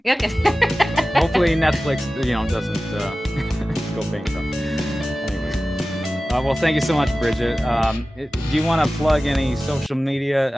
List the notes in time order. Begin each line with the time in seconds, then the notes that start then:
0.20 A1 A2 A4, kick, closed hi-hat
0.44 C#5, closed hi-hat
0.70 C#4, snare, closed hi-hat
0.96 A3 D5, closed hi-hat
1.21 A1 E3, kick, closed hi-hat
1.46 C#2 A3 E5, kick, closed hi-hat
1.72 C#4, snare, closed hi-hat
1.98 E3 C#5, closed hi-hat
2.23 A1 A2, kick, closed hi-hat
2.49 B4, closed hi-hat
2.75 C#4, snare, closed hi-hat
2.99 A3 A4, closed hi-hat
3.25 A1 E3, kick, closed hi-hat
3.51 A1 A3, kick, closed hi-hat
3.75 C#4, snare, closed hi-hat
4.01 E3, closed hi-hat
4.26 D2 D3 A4, kick, closed hi-hat
4.53 C#5, closed hi-hat
4.78 D4, snare, closed hi-hat
5.01 A3 D5, closed hi-hat
5.28 D2 F#3, kick, closed hi-hat
5.54 F#2 A3, kick, closed hi-hat
5.79 D4, snare, closed hi-hat
6.04 F#3 E5, closed hi-hat
6.30 D2 D3, kick, closed hi-hat
6.56 closed hi-hat
6.82 D4, snare, closed hi-hat
7.07 A3, kick, closed hi-hat
7.21 snare
7.32 D2 F#3, kick, closed hi-hat
7.58 D2 A3, kick, closed hi-hat
7.83 kick, crash
8.33 A1 A2, kick, crash
8.58 open hi-hat
8.84 E3, snare, open hi-hat
9.10 F#1 A3, kick, open hi-hat
9.35 F#1 C#4, kick, open hi-hat
9.60 A3, open hi-hat